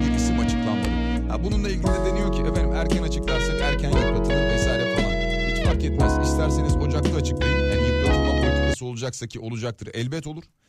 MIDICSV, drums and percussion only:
0, 0, Header, 1, 2, 480
1, 0, Start_track
1, 0, Tempo, 689655
1, 1297, Time_signature, 6, 3, 24, 8
1, 6083, End_track
2, 0, Start_track
2, 0, Title_t, "Drums"
2, 97, Note_on_c, 9, 42, 52
2, 167, Note_off_c, 9, 42, 0
2, 337, Note_on_c, 9, 36, 74
2, 338, Note_on_c, 9, 42, 47
2, 406, Note_off_c, 9, 36, 0
2, 408, Note_off_c, 9, 42, 0
2, 576, Note_on_c, 9, 42, 73
2, 589, Note_on_c, 9, 26, 96
2, 645, Note_off_c, 9, 42, 0
2, 659, Note_off_c, 9, 26, 0
2, 814, Note_on_c, 9, 42, 46
2, 883, Note_off_c, 9, 42, 0
2, 1055, Note_on_c, 9, 36, 81
2, 1057, Note_on_c, 9, 42, 39
2, 1124, Note_off_c, 9, 36, 0
2, 1127, Note_off_c, 9, 42, 0
2, 1297, Note_on_c, 9, 36, 106
2, 1297, Note_on_c, 9, 42, 62
2, 1297, Note_on_c, 9, 49, 98
2, 1366, Note_off_c, 9, 36, 0
2, 1367, Note_off_c, 9, 42, 0
2, 1367, Note_off_c, 9, 49, 0
2, 1541, Note_on_c, 9, 42, 60
2, 1610, Note_off_c, 9, 42, 0
2, 1778, Note_on_c, 9, 36, 81
2, 1781, Note_on_c, 9, 42, 75
2, 1847, Note_off_c, 9, 36, 0
2, 1851, Note_off_c, 9, 42, 0
2, 2016, Note_on_c, 9, 42, 74
2, 2029, Note_on_c, 9, 38, 114
2, 2085, Note_off_c, 9, 42, 0
2, 2099, Note_off_c, 9, 38, 0
2, 2250, Note_on_c, 9, 42, 53
2, 2319, Note_off_c, 9, 42, 0
2, 2496, Note_on_c, 9, 42, 65
2, 2566, Note_off_c, 9, 42, 0
2, 2731, Note_on_c, 9, 42, 63
2, 2735, Note_on_c, 9, 36, 108
2, 2801, Note_off_c, 9, 42, 0
2, 2805, Note_off_c, 9, 36, 0
2, 2978, Note_on_c, 9, 42, 57
2, 3048, Note_off_c, 9, 42, 0
2, 3216, Note_on_c, 9, 36, 84
2, 3216, Note_on_c, 9, 42, 72
2, 3285, Note_off_c, 9, 36, 0
2, 3286, Note_off_c, 9, 42, 0
2, 3454, Note_on_c, 9, 42, 76
2, 3467, Note_on_c, 9, 38, 101
2, 3523, Note_off_c, 9, 42, 0
2, 3537, Note_off_c, 9, 38, 0
2, 3690, Note_on_c, 9, 42, 46
2, 3759, Note_off_c, 9, 42, 0
2, 3933, Note_on_c, 9, 36, 95
2, 3935, Note_on_c, 9, 42, 67
2, 4002, Note_off_c, 9, 36, 0
2, 4005, Note_off_c, 9, 42, 0
2, 4176, Note_on_c, 9, 36, 107
2, 4177, Note_on_c, 9, 42, 68
2, 4245, Note_off_c, 9, 36, 0
2, 4247, Note_off_c, 9, 42, 0
2, 4418, Note_on_c, 9, 42, 57
2, 4487, Note_off_c, 9, 42, 0
2, 4657, Note_on_c, 9, 36, 88
2, 4660, Note_on_c, 9, 42, 69
2, 4727, Note_off_c, 9, 36, 0
2, 4730, Note_off_c, 9, 42, 0
2, 4894, Note_on_c, 9, 42, 80
2, 4908, Note_on_c, 9, 38, 110
2, 4964, Note_off_c, 9, 42, 0
2, 4978, Note_off_c, 9, 38, 0
2, 5129, Note_on_c, 9, 42, 50
2, 5199, Note_off_c, 9, 42, 0
2, 5373, Note_on_c, 9, 42, 63
2, 5442, Note_off_c, 9, 42, 0
2, 5608, Note_on_c, 9, 42, 63
2, 5616, Note_on_c, 9, 36, 97
2, 5678, Note_off_c, 9, 42, 0
2, 5685, Note_off_c, 9, 36, 0
2, 5855, Note_on_c, 9, 42, 59
2, 5925, Note_off_c, 9, 42, 0
2, 6083, End_track
0, 0, End_of_file